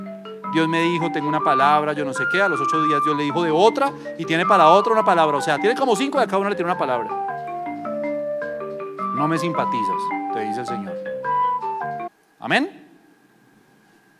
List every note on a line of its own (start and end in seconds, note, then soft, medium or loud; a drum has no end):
0.00 0.35 G1 medium
0.00 0.25 G3 medium
0.06 0.63 E5 medium
0.24 0.82 A4 medium
0.24 shaker medium
0.44 0.76 G1 medium
0.44 0.82 G3 medium
0.44 1.02 B5 medium
0.52 shaker soft
0.72 shaker soft
0.82 1.01 D2 medium
0.82 1.39 B4 medium
0.91 shaker soft
1.01 1.49 G2 loud
1.01 1.39 D4 medium
1.01 1.19 G5 medium
1.01 shaker soft
1.20 1.78 A4 medium
1.20 1.41 B5 medium
1.20 shaker medium
1.39 1.97 G4 medium
1.39 1.77 D6 loud
1.58 1.90 G1 loud
1.58 1.97 G3 medium
1.58 shaker medium
1.78 2.35 G5 medium
1.87 shaker soft
1.96 2.12 A1 loud
1.96 2.34 C5 medium
2.15 2.64 D2 medium
2.15 2.53 D3 medium
2.15 2.56 F6 loud
2.15 shaker medium
2.35 2.92 B4 medium
2.53 3.11 E4 medium
2.53 3.14 D6 medium
2.53 shaker medium
2.72 3.04 D2 medium
2.72 3.11 D3 medium
2.81 shaker soft
3.10 3.31 A1 medium
3.10 3.33 B5 medium
3.20 shaker soft
3.29 3.77 D3 loud
3.29 3.68 A3 medium
3.29 3.68 A5 medium
3.48 4.06 E4 medium
3.48 shaker medium
3.67 4.24 D4 medium
3.86 4.19 D2 medium
3.86 4.24 D3 medium
3.86 shaker medium
4.05 4.62 D5 medium
4.15 shaker soft
4.24 4.40 D2 loud
4.24 4.62 G4 medium
4.43 4.92 G1 medium
4.43 4.81 G3 medium
4.43 4.84 D6 loud
4.43 shaker medium
4.53 shaker soft
4.62 5.19 E5 medium
4.62 shaker soft
4.81 5.38 A4 medium
4.81 5.40 B5 medium
4.81 shaker medium
5.00 5.33 G1 loud
5.00 5.38 G3 medium
5.00 shaker soft
5.10 shaker soft
5.38 5.58 D2 medium
5.38 5.95 B4 medium
5.38 5.58 G5 medium
5.38 shaker soft
5.48 shaker medium
5.57 6.06 G2 loud
5.57 5.95 D4 medium
5.57 5.93 G5 medium
5.67 shaker soft
5.77 6.33 A4 medium
5.77 shaker medium
5.96 6.52 G4 medium
6.14 6.47 G1 loud
6.14 6.52 G3 medium
6.14 shaker medium
6.33 6.90 G5 medium
6.43 shaker soft
6.53 6.68 G2 loud
6.53 6.90 C5 medium
6.62 shaker soft
6.71 7.19 D2 medium
6.71 7.09 D3 medium
6.71 7.13 A5 medium
6.71 shaker medium
6.90 7.47 B4 medium
7.09 7.66 G4 medium
7.09 7.31 G5 medium
7.09 shaker medium
7.28 7.60 D2 medium
7.28 7.66 D3 medium
7.28 7.87 F5 medium
7.37 shaker soft
7.48 8.04 F4 medium
7.56 shaker soft
7.66 7.86 A1 loud
7.66 8.02 D4 medium
7.75 shaker soft
7.85 8.33 D3 loud
7.85 8.23 A3 medium
7.85 8.80 D5 medium
7.85 shaker soft
8.04 8.60 D4 medium
8.04 shaker medium
8.41 8.73 D2 loud
8.41 8.79 D3 medium
8.41 shaker medium
8.60 8.79 G4 medium
8.70 shaker medium
8.79 8.95 D3 loud
8.79 9.17 G4 medium
8.98 9.46 G1 medium
8.98 9.36 G3 medium
8.98 9.38 D6 loud
8.98 shaker medium
9.17 9.74 E5 medium
9.36 9.93 C5 medium
9.36 9.57 C6 medium
9.36 shaker medium
9.54 9.87 G1 loud
9.54 9.92 G3 medium
9.54 10.13 B5 loud
9.64 shaker medium
9.83 shaker soft
9.92 10.11 D2 loud
9.92 10.29 G4 medium
10.01 shaker medium
10.11 10.59 G2 loud
10.11 10.49 D4 medium
10.11 10.79 G5 medium
10.11 shaker soft
10.30 10.87 G4 medium
10.68 11.00 G1 loud
10.68 11.06 G3 medium
10.68 shaker medium
10.87 11.05 C5 medium
10.96 shaker soft
11.05 11.21 C2 medium
11.05 11.44 C5 medium
11.24 11.72 D2 medium
11.24 11.62 D3 medium
11.24 11.60 B5 loud
11.24 shaker medium
11.43 12.00 B4 medium
11.61 12.08 G4 medium
11.61 11.82 A5 medium
11.61 shaker medium
11.80 12.08 D2 loud
11.80 12.08 D3 medium
11.80 12.08 F5 medium
11.90 shaker soft
12.00 12.08 F4 medium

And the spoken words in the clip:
Dios me dijo, tengo una palabra, yo no sé qué, a los ocho días Dios le dijo de otra y tiene para otra una palabra. O sea, tiene como cinco y a cada uno le tiene una palabra. No me simpatizas, te dice el Señor. Amén.